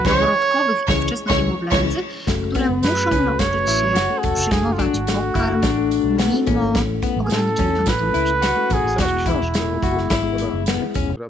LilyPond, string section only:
\new Staff \with { instrumentName = "String section" } { \time 4/4 \key fis \minor \tempo 4 = 107 <cis'' cis'''>8 r4 <cis'' cis'''>8 r16 <cis'' cis'''>8 r16 <cis'' cis'''>8 r8 | r1 | r1 | r1 |
r1 | }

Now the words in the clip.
noworodkowych i wczesno niemowlęcych, które muszą nauczyć się przyjmować pokarm mimo ograniczeń anatomicznych. Napisałaś książkę o druchach oralnych, która